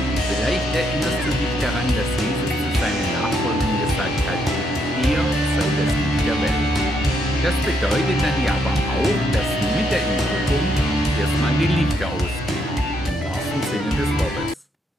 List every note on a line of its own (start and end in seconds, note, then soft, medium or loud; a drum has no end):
0.00 0.14 C2 medium
0.00 0.15 C3 medium
0.00 0.17 C3 medium
0.00 0.16 G3 medium
0.00 0.15 C4 medium
0.00 0.16 C4 medium
0.00 0.17 E5 loud
0.16 0.42 B1 medium
0.16 0.45 B2 medium
0.16 0.45 F#3 loud
0.16 0.46 B3 loud
0.16 1.28 D#5 medium
0.16 kick loud
0.16 crash loud
0.45 0.71 B1 medium
0.45 0.74 B2 medium
0.45 0.75 F#3 medium
0.45 0.76 B3 loud
0.73 0.99 B1 medium
0.73 1.02 B2 medium
0.73 1.03 F#3 medium
0.73 1.04 B3 loud
0.73 ride medium
1.02 1.29 B1 loud
1.02 1.31 B2 medium
1.02 1.31 F#3 medium
1.02 1.33 B3 loud
1.02 snare loud
1.02 ride loud
1.31 1.56 B1 medium
1.31 1.59 B2 medium
1.31 1.60 F#3 medium
1.31 1.60 B3 loud
1.31 kick medium
1.31 ride medium
1.60 1.85 B1 loud
1.60 1.88 B2 loud
1.60 1.88 F#3 loud
1.60 1.89 B3 loud
1.60 kick medium
1.60 ride loud
1.89 2.14 B1 medium
1.89 2.16 B2 medium
1.89 2.17 F#3 medium
1.89 2.17 B3 medium
1.89 kick medium
1.89 ride medium
2.17 2.42 B1 medium
2.17 2.45 B2 medium
2.17 2.46 F#3 medium
2.17 2.47 B3 medium
2.17 snare loud
2.17 ride medium
2.47 2.72 D#2 medium
2.47 2.73 B2 medium
2.47 2.74 F#3 medium
2.47 2.74 B3 medium
2.47 ride medium
2.51 2.78 F#5 loud
2.75 3.00 E1 loud
2.75 3.03 E2 medium
2.75 3.03 B2 medium
2.75 3.03 E3 loud
2.75 3.30 G5 loud
2.75 kick loud
2.75 crash loud
3.03 3.29 E1 medium
3.03 3.32 E2 medium
3.03 3.32 B2 medium
3.03 3.32 E3 loud
3.03 ride medium
3.32 3.57 E1 loud
3.32 3.60 E2 medium
3.32 3.61 B2 medium
3.32 3.61 E3 loud
3.32 3.60 A5 loud
3.32 snare loud
3.32 ride loud
3.60 3.86 E1 medium
3.60 3.90 E2 medium
3.60 3.91 B2 medium
3.60 3.91 E3 loud
3.60 3.90 A5 medium
3.60 kick medium
3.60 ride medium
3.89 4.14 E1 loud
3.89 4.18 E2 loud
3.89 4.19 B2 loud
3.89 4.19 E3 loud
3.89 4.44 G5 loud
3.89 kick medium
3.89 ride loud
4.17 4.43 E1 loud
4.17 4.47 E2 medium
4.17 4.48 B2 medium
4.17 4.48 E3 medium
4.17 kick loud
4.17 ride medium
4.46 4.72 E1 medium
4.46 4.76 E2 medium
4.46 4.76 B2 medium
4.46 4.77 E3 medium
4.46 5.06 E5 loud
4.46 snare loud
4.46 ride loud
4.75 5.05 E1 medium
4.75 5.03 E2 medium
4.75 5.03 B2 medium
4.75 5.04 E3 medium
4.75 ride medium
5.03 5.29 D2 loud
5.03 5.33 D3 medium
5.03 5.34 A3 loud
5.03 5.34 D4 loud
5.03 5.34 C5 medium
5.03 kick loud
5.03 ride loud
5.32 5.58 D2 medium
5.32 5.62 D3 medium
5.32 5.63 A3 medium
5.32 5.63 D4 medium
5.32 5.88 D5 medium
5.32 ride medium
5.61 5.87 D2 loud
5.61 5.90 D3 medium
5.61 5.91 A3 medium
5.61 5.91 D4 loud
5.61 snare loud
5.61 ride loud
5.89 6.15 D2 medium
5.89 6.19 D3 medium
5.89 6.19 A3 medium
5.89 6.20 D4 loud
5.89 6.16 E5 medium
5.89 kick medium
5.89 ride medium
6.18 6.43 D2 loud
6.18 6.48 D3 loud
6.18 6.49 A3 loud
6.18 6.49 D4 loud
6.18 7.01 F#5 medium
6.18 kick medium
6.18 ride loud
6.47 6.72 D2 loud
6.47 6.76 D3 medium
6.47 6.77 A3 medium
6.47 6.78 D4 medium
6.47 kick medium
6.47 ride medium
6.75 7.01 B1 medium
6.75 7.04 D3 medium
6.75 7.04 A3 medium
6.75 7.04 D4 medium
6.75 snare loud
6.75 ride medium
7.04 7.30 C2 medium
7.04 7.34 C3 medium
7.04 7.34 G3 medium
7.04 7.34 C4 loud
7.04 kick loud
7.04 crash loud
7.33 7.58 C2 loud
7.33 7.62 C3 medium
7.33 7.63 G3 medium
7.33 7.63 C4 loud
7.62 7.87 C2 medium
7.62 7.90 C3 medium
7.62 7.91 G3 medium
7.62 7.91 C4 medium
7.62 7.90 E5 medium
7.62 ride medium
7.91 8.16 C2 loud
7.91 8.19 C3 medium
7.91 8.19 G3 medium
7.91 8.20 C4 loud
7.91 8.21 G5 loud
7.91 snare loud
7.91 ride loud
8.19 8.44 C2 medium
8.19 8.47 C3 medium
8.19 8.48 G3 medium
8.19 8.48 C4 medium
8.19 kick medium
8.19 ride medium
8.23 9.10 G5 loud
8.48 8.73 C2 loud
8.48 8.76 C3 loud
8.48 8.76 G3 loud
8.48 8.77 C4 loud
8.48 kick medium
8.48 ride medium
8.76 9.01 C2 loud
8.76 9.04 C3 medium
8.76 9.05 G3 medium
8.76 9.05 C4 loud
8.76 kick medium
8.76 ride medium
9.04 9.30 A#1 medium
9.04 9.32 C3 medium
9.04 9.33 G3 medium
9.04 9.33 C4 medium
9.04 snare loud
9.04 ride medium
9.09 9.36 E5 loud
9.33 9.58 B1 medium
9.33 9.62 B2 medium
9.33 9.63 F#3 loud
9.33 9.63 B3 loud
9.33 10.46 D#5 medium
9.33 kick loud
9.33 ride medium
9.62 9.87 B1 loud
9.62 9.91 B2 medium
9.62 9.91 F#3 medium
9.62 9.92 B3 loud
9.62 ride loud
9.91 10.16 B1 medium
9.91 10.20 B2 medium
9.91 10.20 F#3 medium
9.91 10.21 B3 medium
9.91 ride medium
10.18 10.45 B1 loud
10.18 10.47 B2 medium
10.18 10.48 F#3 medium
10.18 10.49 B3 medium
10.18 snare loud
10.18 ride loud
10.47 10.73 C2 medium
10.47 10.76 B2 medium
10.47 10.76 F#3 medium
10.47 10.76 B3 loud
10.47 kick medium
10.47 ride medium
10.76 11.02 D2 loud
10.76 11.04 D3 loud
10.76 11.05 A3 loud
10.76 11.05 D4 loud
10.76 kick medium
10.76 ride loud
11.05 11.30 D2 medium
11.05 11.34 D3 medium
11.05 11.35 A3 medium
11.05 11.35 D4 medium
11.05 kick medium
11.05 ride medium
11.35 11.60 D2 medium
11.35 11.62 D3 medium
11.35 11.62 A3 medium
11.35 11.62 D4 medium
11.35 snare medium
11.63 11.88 D2 medium
11.63 11.90 D3 medium
11.63 11.90 A3 medium
11.63 11.90 D4 medium
11.63 mid tom medium
11.76 floor tom loud
11.90 12.18 E1 medium
11.90 12.20 E2 medium
11.90 kick loud
11.90 ride medium
12.19 12.46 B1 medium
12.19 12.49 B2 loud
12.19 kick loud
12.19 ride medium
12.48 12.75 E1 medium
12.48 12.77 E2 loud
12.48 snare loud
12.48 ride medium
12.77 13.04 B1 loud
12.77 13.07 B2 medium
12.77 12.93 A5 medium
12.77 kick loud
12.77 ride medium
12.93 13.07 G5 medium
13.05 13.32 E1 medium
13.05 13.30 E2 medium
13.05 13.21 D5 medium
13.05 kick medium
13.05 ride medium
13.22 13.37 E5 medium
13.33 13.62 E1 loud
13.33 13.63 E2 loud
13.33 13.50 D5 medium
13.33 ride medium
13.51 13.67 A4 medium
13.62 snare loud
13.62 ride medium
13.67 13.80 B4 loud
13.80 13.93 A#4 medium
13.91 14.18 D2 medium
13.91 14.20 D3 medium
13.91 kick medium
13.91 ride medium
13.95 14.08 A4 medium
14.11 14.23 E4 medium
14.19 14.54 E1 medium
14.19 14.54 E2 medium
14.19 kick loud
14.19 ride loud
14.23 14.37 G4 medium
14.37 14.50 E4 medium
14.48 ride medium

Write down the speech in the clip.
Vielleicht erinnerst du dich daran, dass Jesus zu seinen Nachfolgern gesagt hat, ihr seid das Licht der Welt. Das bedeutet dann ja aber auch, dass mit der Entrückung erstmal die Lichter ausgehen, im wahrsten Sinne des Wortes.